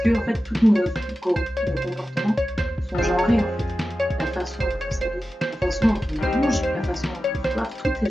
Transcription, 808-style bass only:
0.05 0.27 D#2 loud
0.25 0.34 G3 loud
0.35 0.65 C2 loud
0.86 1.15 C2 loud
1.36 1.66 C2 loud
1.67 2.35 C3 loud
2.38 2.57 C2 loud
2.58 2.77 D#2 loud
2.78 2.97 C2 loud
2.98 3.28 F1 loud
3.29 3.58 F2 loud
3.59 4.08 F2 loud
4.10 4.58 C2 loud
4.60 4.90 F1 loud
4.91 5.30 F1 loud
5.62 5.81 F1 loud
5.82 6.02 F1 loud
6.02 6.22 F1 loud
6.23 6.44 C2 loud
6.43 6.53 A#1 loud
6.54 6.75 D#2 loud
6.74 6.83 G3 loud
6.84 7.13 C2 loud
7.35 7.63 C2 loud
7.85 8.08 C2 loud

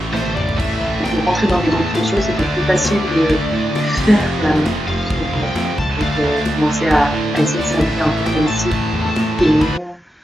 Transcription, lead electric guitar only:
0.13 0.36 C5 medium
0.35 0.56 D5 medium
0.59 1.05 E5 medium
1.04 1.24 G5 loud
1.27 1.90 A5 loud
1.94 2.16 F5 medium
2.17 2.37 E5 medium
2.39 2.81 D5 medium
2.84 3.93 D5 medium
4.87 5.45 F5 medium
5.43 5.78 G5 loud
5.79 6.01 A5 loud
6.02 6.43 F5 medium
7.36 7.59 C5 medium
7.57 7.79 D5 medium
7.80 8.22 E5 loud
8.26 8.47 G5 medium
8.47 9.38 A5 loud
9.39 9.62 A5 loud
9.61 9.78 B5 loud

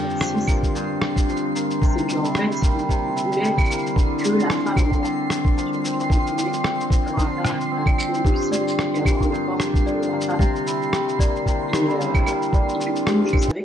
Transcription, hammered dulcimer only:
0.00 0.74 G2 medium
0.00 3.96 D3 medium
0.00 0.21 F3 medium
0.00 3.14 C4 medium
0.00 1.01 D4 medium
0.00 0.54 A4 medium
0.22 1.27 F3 medium
0.48 1.55 A#3 medium
0.75 1.87 G2 medium
1.02 2.08 D4 medium
1.28 1.87 F3 medium
1.55 2.62 A#3 medium
1.82 2.88 C3 medium
2.09 4.22 D4 medium
2.24 3.16 E4 soft
2.36 3.42 G3 medium
2.62 3.69 A#3 medium
2.89 4.01 C3 medium
3.16 4.56 E4 medium
3.43 4.01 G3 medium
3.70 7.98 A#3 medium
3.96 5.02 D3 medium
4.23 5.29 D4 medium
4.50 5.56 F3 medium
4.76 5.83 C4 medium
5.03 12.52 D3 medium
5.30 6.37 D4 medium
5.57 6.10 F3 medium
5.84 6.63 C4 medium
6.10 7.17 F3 medium
6.37 7.44 D4 medium
6.63 6.90 C4 medium
6.91 7.71 C4 medium
7.17 8.78 F3 medium
7.45 8.51 D4 medium
7.71 7.98 C4 medium
7.98 11.98 C4 medium
8.25 9.31 G2 medium
8.52 9.59 D4 medium
8.79 9.85 F3 medium
9.05 10.12 A#3 medium
9.32 10.44 G2 medium
9.59 11.73 D4 medium
9.86 10.44 F3 medium
10.12 11.19 A#3 medium
10.39 11.45 C3 medium
10.67 11.88 E4 medium
10.93 11.98 G3 medium
11.20 12.26 A#3 medium
11.47 12.58 C3 medium
11.73 12.79 D4 medium
11.88 13.12 E4 soft
12.00 12.58 G3 medium
12.26 13.51 A#3 medium
12.53 13.51 D3 medium
12.80 13.51 D4 medium
13.06 13.51 F3 medium
13.33 13.51 C4 medium

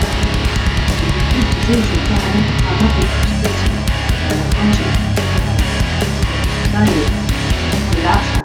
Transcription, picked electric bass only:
0.02 0.23 C#1 loud
0.23 0.44 C#1 medium
0.45 0.66 C#1 medium
0.67 0.87 C#1 loud
0.88 1.09 C#1 medium
1.10 1.30 C#2 medium
1.31 1.51 C#1 medium
1.52 1.73 C#1 medium
1.73 1.94 C#1 medium
1.95 2.16 C#1 medium
2.16 2.37 C#1 medium
2.39 2.58 C#1 medium
2.59 2.80 C#1 medium
2.83 3.01 C#2 medium
3.02 3.22 C#1 medium
3.23 3.43 C#1 medium
3.46 3.65 F#1 loud
3.67 3.86 C#1 medium
3.88 4.08 C#1 medium
4.09 4.29 E1 loud
4.32 4.51 C#1 medium
4.52 4.72 C#1 loud
4.73 4.93 C#1 loud
4.94 5.14 C#1 medium
5.18 5.37 F#1 medium
5.37 5.57 C#1 medium
5.59 5.79 C#1 medium
5.80 6.00 E1 loud
6.01 6.21 C#1 medium
6.22 6.42 C#1 loud
6.44 6.64 C#1 medium
6.65 6.85 C#1 medium
6.87 7.07 F#1 loud
7.08 7.28 C#1 medium
7.29 7.49 C#1 medium
7.50 7.70 E1 loud
7.72 7.92 C#1 medium
7.93 8.13 C#1 medium
8.14 8.34 C#1 loud
8.35 8.41 C#1 medium

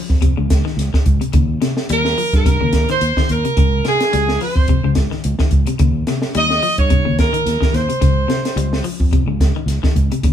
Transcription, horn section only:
1.92 2.31 A#4 loud
2.36 2.86 A#4 loud
2.90 3.27 C5 loud
3.31 3.86 A#4 medium
3.88 4.38 G#4 loud
4.43 4.93 C5 medium
6.37 6.77 D#5 loud
6.79 7.16 C#5 loud
7.19 7.70 A#4 loud
7.74 8.85 C5 medium

